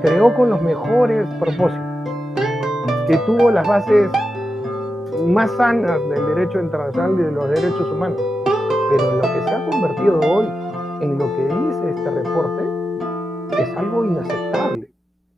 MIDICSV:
0, 0, Header, 1, 3, 480
1, 0, Start_track
1, 0, Key_signature, 0, "minor"
1, 0, Tempo, 762389
1, 37, Time_signature, 4, 2, 24, 8
1, 9287, End_track
2, 0, Start_track
2, 0, Title_t, "Resonator guitar played with a steel bar"
2, 0, Program_c, 0, 25
2, 42, Note_on_c, 0, 74, 86
2, 977, Note_off_c, 0, 74, 0
2, 1492, Note_on_c, 0, 69, 93
2, 1642, Note_off_c, 0, 69, 0
2, 1654, Note_on_c, 0, 72, 80
2, 1803, Note_off_c, 0, 72, 0
2, 1814, Note_on_c, 0, 74, 81
2, 1963, Note_off_c, 0, 74, 0
2, 1968, Note_on_c, 0, 76, 89
2, 2120, Note_off_c, 0, 76, 0
2, 2136, Note_on_c, 0, 79, 72
2, 2284, Note_off_c, 0, 79, 0
2, 2294, Note_on_c, 0, 81, 88
2, 2598, Note_off_c, 0, 81, 0
2, 2607, Note_on_c, 0, 81, 86
2, 3069, Note_off_c, 0, 81, 0
2, 5327, Note_on_c, 0, 69, 87
2, 5476, Note_off_c, 0, 69, 0
2, 5479, Note_on_c, 0, 72, 84
2, 5633, Note_off_c, 0, 72, 0
2, 5658, Note_on_c, 0, 74, 87
2, 5803, Note_off_c, 0, 74, 0
2, 5813, Note_on_c, 0, 76, 80
2, 5960, Note_off_c, 0, 76, 0
2, 5962, Note_on_c, 0, 79, 73
2, 6115, Note_off_c, 0, 79, 0
2, 6118, Note_on_c, 0, 81, 86
2, 6427, Note_off_c, 0, 81, 0
2, 6435, Note_on_c, 0, 77, 86
2, 6900, Note_off_c, 0, 77, 0
2, 8514, Note_on_c, 0, 76, 74
2, 8980, Note_off_c, 0, 76, 0
2, 9001, Note_on_c, 0, 74, 85
2, 9153, Note_off_c, 0, 74, 0
2, 9155, Note_on_c, 0, 72, 88
2, 9287, Note_off_c, 0, 72, 0
2, 9287, End_track
3, 0, Start_track
3, 0, Title_t, "Steel-string acoustic guitar"
3, 0, Program_c, 1, 25
3, 0, Note_on_c, 1, 60, 61
3, 0, Note_on_c, 1, 64, 57
3, 28, Note_on_c, 1, 50, 72
3, 35, Note_on_c, 1, 72, 67
3, 514, Note_off_c, 1, 50, 0
3, 529, Note_on_c, 1, 50, 74
3, 548, Note_off_c, 1, 60, 0
3, 820, Note_off_c, 1, 64, 0
3, 822, Note_on_c, 1, 64, 54
3, 991, Note_off_c, 1, 50, 0
3, 998, Note_on_c, 1, 50, 73
3, 1292, Note_off_c, 1, 72, 0
3, 1295, Note_on_c, 1, 72, 70
3, 1483, Note_on_c, 1, 48, 58
3, 1776, Note_off_c, 1, 48, 0
3, 1781, Note_on_c, 1, 47, 56
3, 1960, Note_off_c, 1, 50, 0
3, 1964, Note_off_c, 1, 47, 0
3, 1968, Note_on_c, 1, 45, 73
3, 1969, Note_off_c, 1, 72, 0
3, 1971, Note_on_c, 1, 71, 67
3, 2432, Note_off_c, 1, 45, 0
3, 2435, Note_on_c, 1, 45, 76
3, 2440, Note_on_c, 1, 60, 63
3, 2734, Note_off_c, 1, 64, 0
3, 2736, Note_on_c, 1, 67, 57
3, 2919, Note_off_c, 1, 45, 0
3, 2922, Note_on_c, 1, 45, 71
3, 3218, Note_off_c, 1, 71, 0
3, 3225, Note_on_c, 1, 71, 60
3, 3401, Note_off_c, 1, 45, 0
3, 3401, Note_off_c, 1, 67, 0
3, 3409, Note_on_c, 1, 45, 66
3, 3412, Note_on_c, 1, 67, 53
3, 3693, Note_off_c, 1, 71, 0
3, 3700, Note_on_c, 1, 71, 63
3, 3861, Note_off_c, 1, 71, 0
3, 3864, Note_off_c, 1, 67, 0
3, 3870, Note_off_c, 1, 45, 0
3, 3877, Note_on_c, 1, 45, 77
3, 3880, Note_on_c, 1, 71, 66
3, 4358, Note_off_c, 1, 45, 0
3, 4367, Note_on_c, 1, 45, 71
3, 4368, Note_off_c, 1, 60, 0
3, 4370, Note_on_c, 1, 60, 60
3, 4664, Note_on_c, 1, 64, 56
3, 4758, Note_off_c, 1, 64, 0
3, 4758, Note_on_c, 1, 67, 48
3, 4832, Note_off_c, 1, 45, 0
3, 4840, Note_on_c, 1, 45, 73
3, 5132, Note_off_c, 1, 71, 0
3, 5149, Note_on_c, 1, 71, 63
3, 5318, Note_off_c, 1, 45, 0
3, 5320, Note_off_c, 1, 67, 0
3, 5327, Note_on_c, 1, 45, 63
3, 5328, Note_on_c, 1, 67, 54
3, 5617, Note_off_c, 1, 71, 0
3, 5624, Note_on_c, 1, 71, 59
3, 5779, Note_off_c, 1, 67, 0
3, 5781, Note_off_c, 1, 71, 0
3, 5802, Note_off_c, 1, 45, 0
3, 5808, Note_on_c, 1, 53, 72
3, 5816, Note_on_c, 1, 69, 67
3, 6273, Note_off_c, 1, 53, 0
3, 6275, Note_on_c, 1, 53, 75
3, 6278, Note_off_c, 1, 60, 0
3, 6281, Note_on_c, 1, 60, 56
3, 6570, Note_on_c, 1, 65, 55
3, 6755, Note_off_c, 1, 53, 0
3, 6757, Note_on_c, 1, 53, 69
3, 7044, Note_off_c, 1, 69, 0
3, 7051, Note_on_c, 1, 69, 64
3, 7236, Note_off_c, 1, 53, 0
3, 7238, Note_off_c, 1, 65, 0
3, 7238, Note_on_c, 1, 53, 66
3, 7240, Note_on_c, 1, 65, 52
3, 7527, Note_off_c, 1, 69, 0
3, 7534, Note_on_c, 1, 69, 66
3, 7705, Note_off_c, 1, 69, 0
3, 7707, Note_off_c, 1, 53, 0
3, 7710, Note_on_c, 1, 53, 77
3, 7713, Note_on_c, 1, 69, 67
3, 8183, Note_off_c, 1, 53, 0
3, 8185, Note_on_c, 1, 53, 73
3, 8190, Note_off_c, 1, 60, 0
3, 8193, Note_on_c, 1, 64, 59
3, 8212, Note_off_c, 1, 65, 0
3, 8495, Note_on_c, 1, 65, 59
3, 8670, Note_off_c, 1, 53, 0
3, 8672, Note_on_c, 1, 53, 70
3, 8965, Note_off_c, 1, 69, 0
3, 8972, Note_on_c, 1, 69, 70
3, 9155, Note_on_c, 1, 55, 63
3, 9287, Note_off_c, 1, 53, 0
3, 9287, Note_off_c, 1, 55, 0
3, 9287, Note_off_c, 1, 64, 0
3, 9287, Note_off_c, 1, 65, 0
3, 9287, Note_off_c, 1, 69, 0
3, 9287, End_track
0, 0, End_of_file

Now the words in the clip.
creó con los mejores propósitos, que tuvo las bases más sanas del derecho internacional y de los derechos humanos. Pero en lo que se ha convertido hoy en lo que dice este reporte es algo inaceptable.